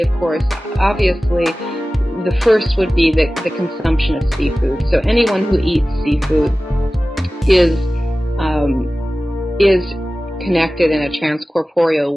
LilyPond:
<<
  \new Staff \with { instrumentName = "Analog polysynth" } { \time 4/4 \key bes \major \tempo 4 = 126 <aes c' f' aes'>4 r16 <aes c' f' aes'>16 r16 <aes c' f' aes'>8 r16 <aes c' f' aes'>8 r16 <aes c' f' bes'>16 <bes d' f' bes'>8~ | <bes d' f' bes'>4 r16 <bes d' f' bes'>16 r16 <bes d' f' bes'>8 r16 <bes d' f' bes'>8 r16 <bes d' f' bes'>8 r16 | <bes d' g' bes'>4 r16 <bes d' g' bes'>16 r16 <bes d' g' bes'>8 r16 <bes d' g' bes'>8 r16 <bes d' g' bes'>8 r16 | <a d' f' a'>4 r16 <a d' f' a'>16 r16 <a d' f' a'>8 r16 <a d' f' c''>8 r16 <a d' f' a'>16 <bes d' f' bes'>8~ |
<bes d' f' bes'>1~ | <bes d' f' bes'>1 | }
  \new Staff \with { instrumentName = "FM bass" } { \clef bass \time 4/4 \key bes \major r1 | r1 | g,,8. f,,16 g,,8 r8 g,,8 r4 c,8 | f,,8. a,,16 g,,8 r8 f,,8 r8 f,16 r16 bes,,8~ |
bes,,1~ | bes,,1 | }
  \new DrumStaff \with { instrumentName = "Drums" } \drummode { \time 4/4 bd8. bd16 <hc sn>8 bd8 bd8 bd8 <hc sn>4 | bd8. bd16 <hc sn>8 bd8 bd8 bd8 <hc sn>4 | bd8. bd16 <hc sn>8 bd8 bd8 bd8 <hc sn>4 | bd8. bd16 <hc sn>8 bd8 r8 bd8 <hc sn>8 <cymc bd>8 |
r4 r4 r4 r4 | r4 r4 r4 r4 | }
>>